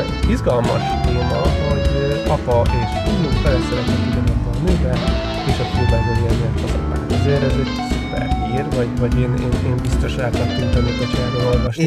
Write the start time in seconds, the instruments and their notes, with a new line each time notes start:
Already playing: lead electric guitar A4
0.08 upright bass B1, clean electric guitar D3 C4, ride
0.22 upright bass A1, clean electric guitar A2 E3, kick, ride
0.49 ride
0.63 upright bass C#2, clean electric guitar A2 F#3, snare, ride
0.69 lead electric guitar F5
0.82 lead electric guitar G5
0.88 upright bass C#2, clean electric guitar A2 F#3, ride
0.94 lead electric guitar F5
1.02 upright bass E2, clean electric guitar A2 F#3, kick, snare, ride
1.08 lead electric guitar F5
1.21 lead electric guitar G5
1.30 ride
1.35 lead electric guitar F5
1.43 upright bass E2, clean electric guitar A2 G3, kick, snare, ride
1.50 lead electric guitar C#5
1.69 upright bass F#2, clean electric guitar A2 G3, ride
1.83 upright bass E2, clean electric guitar A2 E3, kick, ride
2.11 snare, ride
2.24 upright bass E2, clean electric guitar A2 F#3, snare, ride
2.49 upright bass F#2, clean electric guitar A2 F#3, ride
2.64 upright bass G2, clean electric guitar A2 F#3, kick, ride
2.69 lead electric guitar A5
2.83 lead electric guitar F#5
2.92 upright bass F#2, lead electric guitar E5, snare, ride
3.04 upright bass C#2, clean electric guitar A2 G3, kick, snare, ride
3.10 lead electric guitar B4
3.24 lead electric guitar A4
3.30 upright bass G1, clean electric guitar A2 G3, snare, ride
3.37 lead electric guitar F#4
3.45 upright bass D2, clean electric guitar D3 A3, kick, ride
3.50 lead electric guitar E4
3.63 lead electric guitar D4
3.72 ride
3.76 lead electric guitar B3
3.86 upright bass F#2, clean electric guitar D3 B3, lead electric guitar A3, snare, ride
4.11 upright bass F#2, clean electric guitar D3 B3, ride
4.26 upright bass G1, clean electric guitar G2 D3, kick, ride
4.53 snare, ride
4.66 upright bass D2, clean electric guitar G2 F3, kick, snare, ride
4.92 upright bass B1, clean electric guitar G2 F3, snare, ride
4.96 lead electric guitar G4 E5
5.07 upright bass A1, clean electric guitar A2 E3, lead electric guitar G4, kick, ride
5.12 lead electric guitar E5
5.24 lead electric guitar G4 E5
5.34 lead electric guitar A4, ride
5.39 lead electric guitar F#5
5.47 upright bass E2, clean electric guitar A2 F#3, lead electric guitar A4, snare, ride
5.51 lead electric guitar F#5
5.64 lead electric guitar A4 F#5
5.73 upright bass F#2, clean electric guitar A2 F#3, lead electric guitar A5, ride
5.87 upright bass G2, clean electric guitar A2 F#3, kick, ride
6.14 upright bass F#2, snare, ride
6.28 upright bass C#2, clean electric guitar A2 G3, kick, snare, ride
6.54 upright bass E2, clean electric guitar A2 G3, snare
6.66 upright bass D2, clean electric guitar D3 A3, upright piano A#3 C#4 D#4 F4 G4, kick, snare, ride
6.93 upright piano A3 C4 D4 E4 F#4, ride
7.09 upright bass F#2, clean electric guitar D3 B3, snare, ride
7.13 lead electric guitar F5
7.29 lead electric guitar D5
7.34 upright bass F#2, clean electric guitar D3 B3, upright piano A3 C4 D4 E4 A4, ride
7.42 lead electric guitar C5
7.50 upright bass A2, clean electric guitar D3 B3, kick, snare, ride
7.54 lead electric guitar A4
7.67 lead electric guitar C5
7.76 lead electric guitar F#5, ride
7.90 upright bass A2, clean electric guitar D3 C4, kick, snare, ride
8.16 upright bass B2, clean electric guitar D3 C4, ride
8.31 upright bass A2, clean electric guitar D3 A3, kick, ride
8.55 upright piano A3 C4 D4 E4 F#4, ride
8.71 upright bass A2, clean electric guitar D3 B3, snare, ride
8.97 upright bass B2, clean electric guitar D3 B3, ride
9.11 upright bass C3, clean electric guitar D3 B3, kick, ride
9.38 upright bass B2, snare, ride
9.50 upright bass F#2, clean electric guitar D3 C4, upright piano A3 C4 D4 E4 F#4, kick, snare, ride
9.78 upright bass C2, clean electric guitar D3 C4, ride
9.91 upright bass D2, clean electric guitar D3 A3, upright piano A3 C4 D4 E4 F#4, kick, ride
10.19 ride
10.32 upright bass F#2, clean electric guitar D3 B3, snare, ride
10.37 lead electric guitar F5
10.50 lead electric guitar D5
10.58 upright bass F#2, clean electric guitar D3 B3, ride
10.62 lead electric guitar C5
10.73 upright bass A2, clean electric guitar D3 B3, kick, snare, ride
10.77 lead electric guitar A4
10.88 lead electric guitar C5
10.99 lead electric guitar D5, snare, ride
11.13 upright bass A2, clean electric guitar D3 C4, kick, snare, ride
11.38 upright bass B2, clean electric guitar D3 C4, upright piano A3 C4 D4 E4 F#4, snare, ride
11.53 upright bass A2, clean electric guitar D3 A3, kick, ride